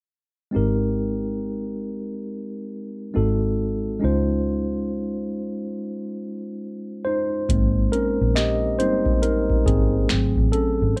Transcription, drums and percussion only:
0, 0, Header, 1, 2, 480
1, 0, Start_track
1, 0, Key_signature, -4, "major"
1, 0, Tempo, 869565
1, 296, Time_signature, 4, 2, 24, 8
1, 6072, End_track
2, 0, Start_track
2, 0, Title_t, "Drums"
2, 4135, Note_on_c, 9, 36, 96
2, 4139, Note_on_c, 9, 42, 73
2, 4190, Note_off_c, 9, 36, 0
2, 4194, Note_off_c, 9, 42, 0
2, 4378, Note_on_c, 9, 42, 53
2, 4433, Note_off_c, 9, 42, 0
2, 4615, Note_on_c, 9, 26, 69
2, 4619, Note_on_c, 9, 38, 98
2, 4626, Note_on_c, 9, 42, 79
2, 4671, Note_off_c, 9, 26, 0
2, 4674, Note_off_c, 9, 38, 0
2, 4681, Note_off_c, 9, 42, 0
2, 4856, Note_on_c, 9, 42, 59
2, 4912, Note_off_c, 9, 42, 0
2, 5000, Note_on_c, 9, 36, 82
2, 5055, Note_off_c, 9, 36, 0
2, 5095, Note_on_c, 9, 42, 83
2, 5150, Note_off_c, 9, 42, 0
2, 5243, Note_on_c, 9, 36, 80
2, 5298, Note_off_c, 9, 36, 0
2, 5334, Note_on_c, 9, 36, 95
2, 5341, Note_on_c, 9, 42, 67
2, 5389, Note_off_c, 9, 36, 0
2, 5397, Note_off_c, 9, 42, 0
2, 5571, Note_on_c, 9, 26, 88
2, 5575, Note_on_c, 9, 38, 98
2, 5578, Note_on_c, 9, 42, 77
2, 5626, Note_off_c, 9, 26, 0
2, 5630, Note_off_c, 9, 38, 0
2, 5633, Note_off_c, 9, 42, 0
2, 5719, Note_on_c, 9, 36, 79
2, 5774, Note_off_c, 9, 36, 0
2, 5813, Note_on_c, 9, 42, 66
2, 5869, Note_off_c, 9, 42, 0
2, 6072, End_track
0, 0, End_of_file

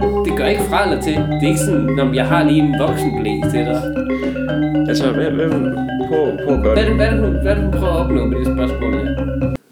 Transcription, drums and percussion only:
0, 0, Header, 1, 2, 480
1, 0, Start_track
1, 0, Tempo, 570342
1, 15, Time_signature, 4, 2, 24, 8
1, 2415, Tempo, 541028
1, 3855, Tempo, 508475
1, 5295, Tempo, 485044
1, 8796, End_track
2, 0, Start_track
2, 0, Title_t, "Kendang"
2, 25, Note_on_c, 9, 63, 55
2, 109, Note_off_c, 9, 63, 0
2, 269, Note_on_c, 9, 62, 21
2, 353, Note_off_c, 9, 62, 0
2, 502, Note_on_c, 9, 62, 27
2, 502, Note_on_c, 9, 63, 64
2, 586, Note_off_c, 9, 62, 0
2, 586, Note_off_c, 9, 63, 0
2, 619, Note_on_c, 9, 62, 26
2, 703, Note_off_c, 9, 62, 0
2, 743, Note_on_c, 9, 62, 21
2, 743, Note_on_c, 9, 64, 43
2, 827, Note_off_c, 9, 62, 0
2, 827, Note_off_c, 9, 64, 0
2, 979, Note_on_c, 9, 63, 52
2, 979, Note_on_c, 9, 64, 82
2, 1064, Note_off_c, 9, 63, 0
2, 1064, Note_off_c, 9, 64, 0
2, 1104, Note_on_c, 9, 62, 23
2, 1188, Note_off_c, 9, 62, 0
2, 1468, Note_on_c, 9, 62, 22
2, 1552, Note_off_c, 9, 62, 0
2, 2185, Note_on_c, 9, 62, 24
2, 2269, Note_off_c, 9, 62, 0
2, 2423, Note_on_c, 9, 62, 26
2, 2423, Note_on_c, 9, 63, 70
2, 2423, Note_on_c, 9, 64, 63
2, 2512, Note_off_c, 9, 62, 0
2, 2512, Note_off_c, 9, 63, 0
2, 2512, Note_off_c, 9, 64, 0
2, 2674, Note_on_c, 9, 62, 18
2, 2674, Note_on_c, 9, 64, 52
2, 2762, Note_off_c, 9, 62, 0
2, 2762, Note_off_c, 9, 64, 0
2, 2921, Note_on_c, 9, 64, 84
2, 3010, Note_off_c, 9, 64, 0
2, 3039, Note_on_c, 9, 62, 25
2, 3128, Note_off_c, 9, 62, 0
2, 3399, Note_on_c, 9, 62, 25
2, 3399, Note_on_c, 9, 64, 55
2, 3488, Note_off_c, 9, 62, 0
2, 3488, Note_off_c, 9, 64, 0
2, 3628, Note_on_c, 9, 63, 43
2, 3717, Note_off_c, 9, 63, 0
2, 3865, Note_on_c, 9, 63, 43
2, 3960, Note_off_c, 9, 63, 0
2, 4102, Note_on_c, 9, 62, 22
2, 4197, Note_off_c, 9, 62, 0
2, 4337, Note_on_c, 9, 62, 23
2, 4337, Note_on_c, 9, 63, 59
2, 4431, Note_off_c, 9, 62, 0
2, 4431, Note_off_c, 9, 63, 0
2, 4472, Note_on_c, 9, 62, 21
2, 4566, Note_off_c, 9, 62, 0
2, 4596, Note_on_c, 9, 62, 20
2, 4596, Note_on_c, 9, 64, 43
2, 4690, Note_off_c, 9, 62, 0
2, 4690, Note_off_c, 9, 64, 0
2, 4722, Note_on_c, 9, 62, 20
2, 4816, Note_off_c, 9, 62, 0
2, 4822, Note_on_c, 9, 63, 61
2, 4822, Note_on_c, 9, 64, 75
2, 4917, Note_off_c, 9, 63, 0
2, 4917, Note_off_c, 9, 64, 0
2, 4948, Note_on_c, 9, 62, 24
2, 5042, Note_off_c, 9, 62, 0
2, 5075, Note_on_c, 9, 62, 25
2, 5169, Note_off_c, 9, 62, 0
2, 5309, Note_on_c, 9, 64, 54
2, 5408, Note_off_c, 9, 64, 0
2, 5546, Note_on_c, 9, 62, 19
2, 5546, Note_on_c, 9, 63, 39
2, 5645, Note_off_c, 9, 62, 0
2, 5645, Note_off_c, 9, 63, 0
2, 5666, Note_on_c, 9, 62, 24
2, 5765, Note_off_c, 9, 62, 0
2, 5903, Note_on_c, 9, 62, 19
2, 6002, Note_off_c, 9, 62, 0
2, 6028, Note_on_c, 9, 63, 44
2, 6127, Note_off_c, 9, 63, 0
2, 6271, Note_on_c, 9, 62, 20
2, 6370, Note_off_c, 9, 62, 0
2, 6516, Note_on_c, 9, 63, 37
2, 6615, Note_off_c, 9, 63, 0
2, 6753, Note_on_c, 9, 62, 18
2, 6753, Note_on_c, 9, 64, 55
2, 6852, Note_off_c, 9, 62, 0
2, 6852, Note_off_c, 9, 64, 0
2, 7000, Note_on_c, 9, 62, 18
2, 7000, Note_on_c, 9, 63, 51
2, 7000, Note_on_c, 9, 64, 55
2, 7099, Note_off_c, 9, 62, 0
2, 7099, Note_off_c, 9, 63, 0
2, 7099, Note_off_c, 9, 64, 0
2, 7836, Note_on_c, 9, 62, 19
2, 7935, Note_off_c, 9, 62, 0
2, 7954, Note_on_c, 9, 63, 41
2, 8052, Note_off_c, 9, 63, 0
2, 8176, Note_on_c, 9, 62, 19
2, 8176, Note_on_c, 9, 63, 51
2, 8275, Note_off_c, 9, 62, 0
2, 8275, Note_off_c, 9, 63, 0
2, 8427, Note_on_c, 9, 63, 44
2, 8526, Note_off_c, 9, 63, 0
2, 8672, Note_on_c, 9, 62, 18
2, 8672, Note_on_c, 9, 63, 38
2, 8672, Note_on_c, 9, 64, 61
2, 8771, Note_off_c, 9, 62, 0
2, 8771, Note_off_c, 9, 63, 0
2, 8771, Note_off_c, 9, 64, 0
2, 8796, End_track
0, 0, End_of_file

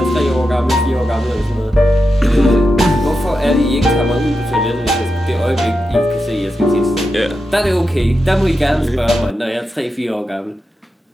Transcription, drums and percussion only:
0, 0, Header, 1, 2, 480
1, 0, Start_track
1, 0, Key_signature, -2, "minor"
1, 0, Tempo, 1045296
1, 791, Time_signature, 4, 2, 24, 8
1, 2713, Tempo, 1056338
1, 4257, End_track
2, 0, Start_track
2, 0, Title_t, "Drums"
2, 318, Note_on_c, 9, 25, 27
2, 318, Note_on_c, 9, 38, 35
2, 318, Note_on_c, 9, 44, 42
2, 364, Note_off_c, 9, 38, 0
2, 364, Note_off_c, 9, 44, 0
2, 799, Note_off_c, 9, 25, 0
2, 799, Note_on_c, 9, 25, 33
2, 1278, Note_off_c, 9, 25, 0
2, 1278, Note_on_c, 9, 25, 28
2, 1278, Note_on_c, 9, 38, 37
2, 1278, Note_on_c, 9, 44, 49
2, 1324, Note_off_c, 9, 38, 0
2, 1324, Note_off_c, 9, 44, 0
2, 1753, Note_off_c, 9, 25, 0
2, 1753, Note_on_c, 9, 25, 31
2, 1753, Note_on_c, 9, 38, 23
2, 1799, Note_off_c, 9, 38, 0
2, 2235, Note_off_c, 9, 25, 0
2, 2235, Note_on_c, 9, 25, 29
2, 2235, Note_on_c, 9, 38, 34
2, 2235, Note_on_c, 9, 44, 48
2, 2281, Note_off_c, 9, 38, 0
2, 2281, Note_off_c, 9, 44, 0
2, 2557, Note_on_c, 9, 38, 23
2, 2603, Note_off_c, 9, 38, 0
2, 2720, Note_off_c, 9, 25, 0
2, 2720, Note_on_c, 9, 25, 32
2, 3194, Note_off_c, 9, 25, 0
2, 3194, Note_on_c, 9, 25, 28
2, 3194, Note_on_c, 9, 38, 35
2, 3194, Note_on_c, 9, 44, 41
2, 3239, Note_off_c, 9, 38, 0
2, 3239, Note_off_c, 9, 44, 0
2, 3673, Note_off_c, 9, 25, 0
2, 3673, Note_on_c, 9, 25, 33
2, 4154, Note_off_c, 9, 25, 0
2, 4154, Note_on_c, 9, 25, 29
2, 4154, Note_on_c, 9, 38, 36
2, 4154, Note_on_c, 9, 44, 41
2, 4199, Note_off_c, 9, 38, 0
2, 4199, Note_off_c, 9, 44, 0
2, 4257, Note_off_c, 9, 25, 0
2, 4257, End_track
0, 0, End_of_file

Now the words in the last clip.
er tre år gammel, fire år gammel eller sådan noget. Øh, hvorfor er det, I ikke tager mig ud på toilettet, hvis jeg skal, det øjeblik, I kan se, at jeg skal tisse? ja. Der er det okay. Der må I gerne spørge mig, når jeg er 3-4 år gammel.